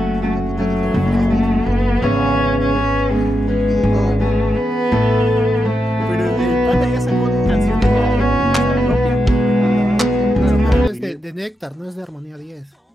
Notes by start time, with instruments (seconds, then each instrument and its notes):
Already playing: upright bass F#1, steel-string acoustic guitar F#3 A3 C#4 F#4, cello A3
0.22 steel-string acoustic guitar F#3 A3 C#4 F#4, cello A3
0.44 cello F#3
0.57 steel-string acoustic guitar F#3 A3 C#4 F#4
0.94 upright bass F#1, steel-string acoustic guitar F#3 A3 C#4 F#4
1.30 steel-string acoustic guitar F#3 A3 C#4 F#4, cello A3
1.66 upright bass F#1, cello B3
2.02 upright bass G#1, steel-string acoustic guitar G#2 C#3 E3 B3 C#4 G#4, cello C#4
2.61 cello C#4
2.74 steel-string acoustic guitar E3 B3 C#4 G#4
3.10 steel-string acoustic guitar E3 B3 C#4 G#4, cello G#3
3.34 cello G#3
3.47 steel-string acoustic guitar E3 B3 C#4 G#4
3.83 upright bass G#1, steel-string acoustic guitar E3 B3 C#4 G#4
4.19 steel-string acoustic guitar E3 B3 C#4 G#4, cello A3
4.56 cello B3
4.91 upright bass A1, steel-string acoustic guitar A2 E3 A3 E4 A4
5.65 steel-string acoustic guitar A3 C4 E4 A4, cello A3
6.00 steel-string acoustic guitar A3 C4 E4 A4
6.23 cello B3
6.36 upright bass B1, steel-string acoustic guitar F#3 B3 D#4 F#4
6.73 upright bass B1, steel-string acoustic guitar B3 D#4 F#4
7.09 steel-string acoustic guitar F#3 B3 D#4 F#4
7.46 upright bass F#1, cello G#3
7.68 cello A3
7.81 upright bass G#1, steel-string acoustic guitar G#3 B3 D#4 F#4, cello B3, kick
8.17 steel-string acoustic guitar B3 D#4 F#4, cello C#4
8.40 upright bass F#1
8.54 steel-string acoustic guitar G#3 B3 D#4 F#4, clap
8.77 cello B3
8.90 upright bass B1
9.13 cello G#3
9.26 steel-string acoustic guitar G#3 B3 D#4 F#4, kick
9.63 steel-string acoustic guitar B3 D#4 F#4
9.99 steel-string acoustic guitar G#3 B3 D#4 F#4, clap
10.34 upright bass C#2, cello G#3, steel-string acoustic guitar B3 C#4 G#4
10.58 cello A3
10.71 steel-string acoustic guitar C#3 E3 B3 C#4 G#4, cello B3, kick